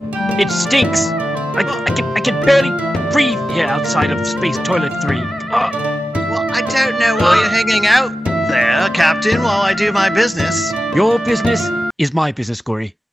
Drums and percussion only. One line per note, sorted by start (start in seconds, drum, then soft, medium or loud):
0.29 frame drum medium
0.47 frame drum soft
0.65 frame drum soft
0.82 frame drum medium
1.53 frame drum soft
1.72 frame drum soft
1.88 frame drum medium
2.06 frame drum soft
2.42 frame drum medium
2.60 frame drum soft
2.78 frame drum soft
2.95 frame drum medium
3.13 frame drum soft
3.49 frame drum medium
3.66 frame drum soft
3.84 frame drum soft
4.02 frame drum medium
4.20 frame drum soft
4.55 frame drum medium
4.72 frame drum soft
4.90 frame drum soft
5.08 frame drum medium
5.44 frame drum soft
5.61 frame drum medium
6.15 frame drum medium
6.51 frame drum soft
6.69 frame drum medium
7.04 frame drum soft
7.20 frame drum medium
7.56 frame drum soft
7.73 frame drum medium
8.09 frame drum soft
8.26 frame drum medium
8.62 frame drum soft
8.79 frame drum medium
9.15 frame drum soft
9.32 frame drum medium
9.68 frame drum soft
9.87 frame drum medium
10.04 frame drum soft
10.39 frame drum medium
10.74 frame drum soft
10.93 frame drum medium
11.28 frame drum soft
11.45 frame drum medium
11.81 frame drum soft